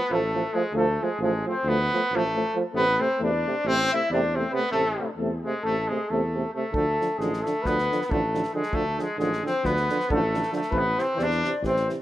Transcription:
Already playing: B3 B4
0.10 A1 F3 A3
0.15 A4
0.33 F3 A3
0.53 F3 G#3 A3 G#4
0.72 D2 F3 A3
0.77 A4
1.00 F3 G#3 A3 G#4
1.18 A1 F3 G#3 A3
1.24 G#4
1.45 F3 A3 C4 C5
1.63 D2 F3 A3
1.68 B3 B4
1.92 F3 A3
2.10 A1 F3 A3
2.16 A3 A4
2.35 F3 A3
2.55 F3 A3
2.73 A1 C3 A3 B3 B4
2.98 C3 A3 C4 C5
3.18 E2 C3 A3
3.23 D4 D5
3.45 C3 A3
3.64 A1 C3 A3 C4 C5
3.92 C3 A3 E4 E5
4.10 E2 C3 D4 D5
4.14 A3
4.34 C3 A3 C4 C5
4.51 C3 B3 B4
4.57 A3
4.71 A1 C3 A3 A4
4.98 C3 A3
5.17 E2 C3 A3
5.42 C3 G#3 A3 G#4
5.62 A1 C3 A3 A4
5.88 C3 G#3 A3 G#4
6.10 E2 C3 A3 A4
6.35 C3 A3
6.53 C3 A3 A4
6.72 D2 D3 F3 A3 A4, kick
7.00 D3 F3, snare
7.18 A1 D3 F3 G#3 G#4, snare
7.33 snare
7.41 D3 F3 A3 A4
7.46 snare
7.62 D2 D3 B4, kick, snare
7.66 F3 B3
7.78 snare
7.91 D3 F3, snare
8.02 B3 B4, snare
8.09 A1 D3 F3 A3 A4, kick
8.33 D3 F3, snare
8.43 snare
8.53 D3 F3 G#3 G#4
8.63 snare
8.72 D2 D3 F3 A3 A4, kick
8.97 D3 F3 G#3 G#4, snare
9.18 A1 D3 F3 G#3 G#4, snare
9.33 snare
9.42 D3 F3 C4, snare
9.47 C5
9.63 D2 D3 F3 B3 B4, kick, snare
9.76 snare
9.88 D3 F3, snare
10.00 snare
10.09 A1 D3 F3 A4, kick
10.13 A3
10.33 D3 F3, snare
10.42 snare
10.52 D3 F3 A4, snare
10.56 A3
10.62 snare
10.71 A1 C3 E3 B4, kick
10.78 B3
10.96 C3 E3 C5, snare
11.02 C4
11.14 E2 C3 E3
11.19 D5, snare
11.23 D4
11.30 snare
11.43 C3 E3, snare
11.62 A1 C3 E3, kick, snare
11.66 C4 C5
11.76 snare
11.86 C3 E3, snare

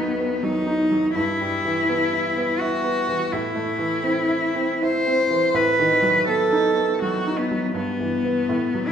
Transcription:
Already playing: A2 D#3 F#3 B3 D#4
0.19 B3
0.43 F#3 D#4
0.67 D#4
0.91 F#3
1.15 G2 E4
1.41 G3
1.65 E3
1.89 B3
2.13 E4
2.37 B3
2.60 E4 F#4
2.84 B3
3.09 E3
3.33 A2 E4
3.55 A3
3.79 E3
4.03 C4
4.28 E4
4.55 C4
4.82 E4 C5
5.07 C4
5.31 E3
5.54 A2 B4
5.79 D#3
6.02 F#3
6.28 B3 A4
6.52 D#4
6.76 B3
7.02 F#3 F#4
7.27 D#4
7.38 B3
7.51 F#3
7.74 G2 B3
8.00 E3
8.25 B3
8.49 A2
8.75 F#3
8.88 E4

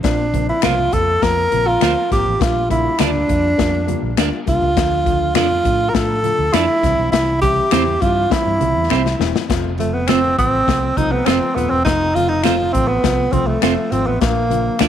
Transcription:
0.03 A#1 F3 A#3 C4 D4 F4, kick, snare, closed hi-hat, muted conga
0.33 F3 A#3 C4 D4, kick, closed hi-hat, high conga
0.49 E4
0.62 C2 F3 A#3 C4 F4 A#4 C5, finger snap, snare, closed hi-hat, muted conga, high conga
0.79 low conga
0.92 F2 F3 A#3 C4 G4 A4, kick, closed hi-hat, high conga
1.22 F2 F3 A#3 C4 F4 A#4, kick, snare, closed hi-hat, muted conga
1.38 muted conga
1.50 A#1 F3 A#3 C4 F4, closed hi-hat, high conga
1.67 F4
1.80 D2 F3 A#3 C4 F4 A#4 C5, finger snap, snare, closed hi-hat, muted conga
2.09 G#1 F3 A#3 C4 F4 G4, kick, snare, closed hi-hat, low conga
2.26 A1, low conga
2.39 A#1 G3 A#3 D4 F4, kick, snare, closed hi-hat, muted conga
2.56 muted conga
2.69 G3 A#3 D4 E4 F4, kick, closed hi-hat, high conga
2.98 D2 G3 A#3 D4 F4 A#4 D5, finger snap, snare, closed hi-hat, muted conga, high conga
3.16 muted conga, low conga
3.27 F2 G3 A#3 D4 F4, kick, closed hi-hat, high conga
3.57 F2 G3 A#3 D4 F4, kick, snare, closed hi-hat
3.75 muted conga
3.87 G3 A#3 D4 F4, closed hi-hat, high conga
4.03 A#1
4.16 D2 G3 A#3 D4 F4 A#4 D5, finger snap, snare, closed hi-hat
4.33 muted conga
4.46 C2 G3 A#3 D4 F4, kick, closed hi-hat, low conga
4.62 C#2, low conga
4.76 D2 F3 A3 D4 F4, kick, snare, closed hi-hat
4.92 muted conga
5.04 F3 A3 D4 F4, kick, closed hi-hat, high conga
5.34 F2 F3 A3 D4 F4 A4 D5, finger snap, snare, closed hi-hat, muted conga, high conga
5.51 muted conga, low conga
5.63 A2 F3 A3 D4 F4, kick, closed hi-hat, high conga
5.89 F3 A#4
5.94 A2 A3 D4 F4 A4, kick, snare, closed hi-hat, muted conga
6.10 muted conga
6.22 F3 A3 D4 F4, closed hi-hat, high conga
6.39 D2
6.52 F2 F3 A3 D4 E4 F4 A4 D5, finger snap, snare, closed hi-hat, muted conga
6.68 muted conga
6.83 C2 E3 G3 C4 E4, kick, snare, closed hi-hat, low conga
6.98 B1, low conga
7.12 C2 E4, snare, closed hi-hat, muted conga
7.28 muted conga
7.42 E3 G3 C4 G4, kick, closed hi-hat, high conga
7.71 E2 E3 G3 C4 E4 G4 C5, finger snap, snare, closed hi-hat, high conga
7.88 muted conga, low conga
8.01 G2 E3 G3 C4 E4 F4, kick, closed hi-hat, high conga
8.30 E3 G3 C4 E4, kick, snare, closed hi-hat
8.46 G2, muted conga
8.60 C2 E3 G3 C4 E4, closed hi-hat, high conga
8.76 E2
8.89 C2 E3 G3 C4 E4 G4 C5, finger snap, snare
9.06 snare, muted conga
9.19 E1 E3 G3 C4 E4, snare, low conga
9.35 snare, low conga
9.49 F1 F3 A3 C4 F4, kick, snare, closed hi-hat, muted conga
9.64 muted conga
9.79 F3 A3 C4 F4, closed hi-hat, high conga
9.94 B3
10.08 F3 A3 C4 F4 A4 C5, finger snap, snare, closed hi-hat, high conga
10.24 muted conga, low conga
10.37 A1 F3 A3 C4 F4, kick, closed hi-hat, high conga
10.66 C2 F3 A3 C4 F4, kick, snare, closed hi-hat
10.83 muted conga
10.97 C2 F3 A3 C4 D#4 F4, kick, closed hi-hat, high conga
11.12 B3
11.26 F1 F3 A3 C4 F4 A4 C5, finger snap, snare, closed hi-hat, muted conga
11.43 muted conga
11.55 D#1 F3 A3 B3 C4 F4, closed hi-hat, low conga
11.70 E1 C4, low conga
11.85 F1 F3 A3 C4 D#4 F4, kick, snare, closed hi-hat, muted conga
12.01 muted conga
12.15 F3 A3 C4 F4, closed hi-hat, high conga
12.29 D#4
12.43 F3 A3 C4 F4 A4 C5, finger snap, snare, closed hi-hat, muted conga, high conga
12.61 low conga
12.73 A1 F3 A3 C4 F4, kick, closed hi-hat, high conga
12.88 B3
13.03 C2 F3 A3 C4 F4, kick, snare, closed hi-hat, muted conga
13.32 C2 F3 A3 C4 F4, kick, closed hi-hat, high conga
13.47 A3
13.61 F1 F3 A3 C4 F4 A4 C5, finger snap, snare, closed hi-hat, muted conga
13.91 G#1 F3 A3 C4 F4, closed hi-hat, low conga
14.07 A1 B3, low conga
14.20 A#1 F3 A#3 D4 F4, kick, snare, closed hi-hat, muted conga
14.36 muted conga
14.49 F3 A#3 D4 F4, closed hi-hat, high conga
14.79 D2 F3 A#3 D4 F4 A#4 D5, finger snap, snare, closed hi-hat, high conga

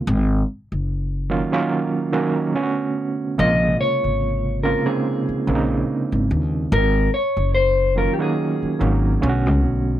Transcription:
0.07 G#1
0.72 F#1
1.30 D#3 F#3 A#3 C#4 F4
1.52 D#3 F#3 A#3 C#4 F4
2.13 D#3 F#3 A#3 C#4 F#4
2.54 D3 A3 B3 C#4 F4
2.63 F#4
3.38 A#1 C3 C#3 G#3 A#3 F4 D#5
3.81 C#5
4.04 G#1
4.63 C#3 G#3 A#3 C4 F4 A#4
4.85 C#3 G#3 A#3 C4 D#4 G#4
5.29 muted upright bass stroke
5.47 A#1 C#3 G#3 A#3 C4 D4
5.55 D#4
6.12 G#1
6.31 D#2
6.72 G#1 A#4
7.14 C#5
7.37 F#1
7.55 C5
7.96 D#3 F#3 A#3 C#4 F4 A#4
8.13 G4
8.19 D#3 F#3 A#3 C#4 F#4 G#4
8.62 muted upright bass stroke
8.79 G#1 D#3 F#3 A#3 C#4 D#4
9.21 B1 D3 A3 B3 C#4 F4
9.29 F#4
9.46 C#2
9.65 B1

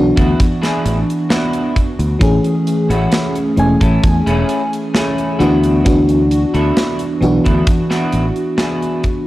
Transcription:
Already playing: B1 E3 B3 D4 F#4
0.16 D2 B3 D4 E4 F#4, kick, closed hi-hat
0.40 kick, closed hi-hat
0.62 B3 D4 E4 G#4, snare, closed hi-hat
0.86 A1, closed hi-hat
1.10 closed hi-hat
1.30 B3 D4 E4 F#4, snare, closed hi-hat
1.53 closed hi-hat
1.76 kick, closed hi-hat
1.99 D2, closed hi-hat
2.19 A1 E3 A3 C#4 G#4, muted clean electric guitar stroke, kick, closed hi-hat
2.44 muted clean electric guitar stroke, closed hi-hat
2.67 closed hi-hat
2.90 A1 A3 C#4 E4 F#4, closed hi-hat
3.12 snare, closed hi-hat
3.35 closed hi-hat
3.56 E1 E3 A3 C#4 G#5, closed hi-hat
3.81 A1 A3 C#4 E4 A4, kick, closed hi-hat
4.03 E2, kick, closed hi-hat
4.26 E1 A3 C#4 E4 G#4, closed hi-hat
4.49 closed hi-hat
4.73 closed hi-hat
4.94 A3 C#4 E4 G#4, snare, closed hi-hat
5.18 closed hi-hat
5.39 D2 E3 B3 D4 E4 F#4, closed hi-hat
5.63 closed hi-hat
5.84 E3 B3 D4 F#4, kick, closed hi-hat
6.08 muted clean electric guitar stroke, closed hi-hat
6.31 closed hi-hat
6.54 D2 B3 D4 E4 A4, closed hi-hat
6.77 snare, closed hi-hat
6.99 closed hi-hat
7.20 B1 E3 B3 D4 F#4, closed hi-hat
7.44 D2 B3 D4 E4 A4, kick, closed hi-hat
7.67 kick, closed hi-hat
7.90 B3 D4 E4 F#4, snare, closed hi-hat
8.12 A1, closed hi-hat
8.36 closed hi-hat
8.57 B3 D4 E4 G#4, snare, closed hi-hat
8.82 closed hi-hat
9.04 kick, closed hi-hat

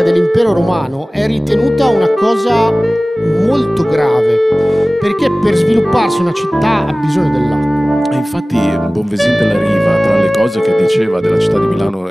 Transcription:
Already playing: E3 A3 C#4 A4
0.47 A1 E3 A3 C#4
1.15 D2
1.48 A#4
1.82 F3 A3 D4 A4
1.88 A#4
1.96 A4
2.17 G4
2.48 A1 F3 A3 D4 A4
2.83 A#4
3.16 A1 A4
3.51 G4
3.82 E3 A3 C#4 A4
4.49 F#1 E3 A3 C#4
4.86 A#4
5.01 G4
5.18 G1 F4
5.50 A4
5.84 G3 A#3 D4 G4
6.01 F4
6.35 G4
6.51 D2 G3 A#3 E4
6.84 D4
7.19 D2
7.85 F3 A3 D4
8.52 E2 A3 D4 F4
9.20 A1 D5
9.54 C#5
9.87 E3 A3 C#4
10.53 E3 A3 C#4 A4
11.21 A1 A4
11.55 G4
11.78 G4
11.87 C#3 A3

